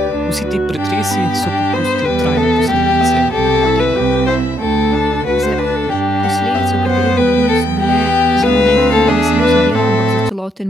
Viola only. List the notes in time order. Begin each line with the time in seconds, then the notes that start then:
Already playing: G4
0.13 D4
0.46 F#4
0.78 D4
1.10 B3
1.43 D4
1.73 B3
2.06 G3
2.37 B3
2.69 G3
3.00 B3
3.32 G4
3.65 E4
3.95 G4
4.27 E4
4.58 A3
4.92 D4
5.25 F#4
5.58 D4
5.91 D4
6.56 B3
7.82 B3
8.45 B3
8.75 C4
9.08 D4
9.75 C4